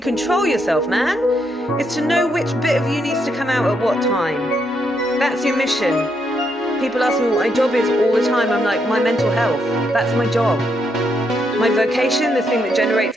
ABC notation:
X:1
M:4/4
L:1/16
Q:1/4=128
K:G#m
V:1 name="Digital synth lead"
z2 G z3 A z3 B2 z2 c z | z2 d z3 e z3 e z4 z | z2 B z3 c z3 B2 z2 c z | z2 d z3 ^e z4 z c z G z |
z16 | z16 | z16 |]
V:2 name="Marimba"
z16 | z16 | z16 | z16 |
z2 G G B2 d d ^e2 d2 B2 c2- | c4 c2 A8 z2 | z2 G G B2 d d ^e2 d2 c2 d2 |]
V:3 name="Analog polysynth"
[B,DGA]12- [B,DGA]2 [A,,CEFA]2- | [A,,CEFA]16 | [B,CFB]16 | [CD^EG]16 |
[B,DGA]4 z [B,DGA]2 [B,DGA]2 z [B,DGA]2 z [B,DGA] [A,,CEFA]2- | [A,,CEFA]4 z [A,,CEFA]2 [A,,CEFc]2 z [A,,CEFA]2 z [A,,CEFA]2 z | [B,CFB]4 z [B,CFG]2 [B,CFB]2 z [B,CFA]2 z [B,CFB]2 z |]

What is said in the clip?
control yourself, man. It's to know which bit of you needs to come out at what time. That's your mission. People ask me what my job is all the time. I'm like, my mental health. That's my job. My vocation, the thing that generates